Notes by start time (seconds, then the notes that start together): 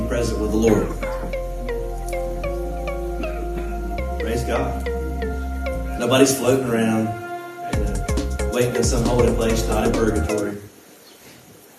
Already playing: A#1 A#4 D#5 F5 C6
0.67 F1 F4 C5 F5
0.90 C5
0.97 G5
1.03 C5
1.33 C5
1.69 A#4
2.13 C5
2.43 G#1 G#4 C#5
2.88 C#5 A#5
3.14 D#5
3.23 D#5
3.98 C2 C4 C5
4.20 A#4
4.39 G4
4.55 A#4
4.70 D5
4.86 A#4
5.22 A4
5.66 C5
5.74 A#1
6.85 swell
7.73 F1 F4 G#4 C5 F5, kick, closed hi-hat, cabasa
7.87 cabasa
7.95 C5, cross-stick, open hi-hat
8.08 C2 G#4 C5 G5, kick, closed hi-hat, cabasa
8.17 snare, closed hi-hat, cabasa
8.31 cabasa
8.39 C2 G#4 C5, open hi-hat
8.53 cabasa
8.61 closed hi-hat, cabasa
8.75 G4 A#4, cabasa
8.83 kick, open hi-hat
8.97 F1, cabasa
9.06 snare, closed hi-hat, cabasa
9.19 G#4 C5, kick, closed hi-hat, cabasa
9.28 cross-stick, open hi-hat, high bongo
9.41 closed hi-hat, cabasa
9.49 G#1 G#4 A#4 C#5, closed hi-hat, cabasa
9.63 cabasa
9.72 cross-stick, open hi-hat
9.85 D#1, closed hi-hat, high bongo, cabasa
9.94 A#4 C#5, snare, closed hi-hat, cabasa
10.07 cabasa
10.16 D#2, open hi-hat
10.20 D#5 A#5
10.29 B4 D#5, cabasa
10.38 closed hi-hat, cabasa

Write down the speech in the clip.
present with the Lord. Praise God. Nobody's floating around, you know, waiting in some holding place, not in purgatory.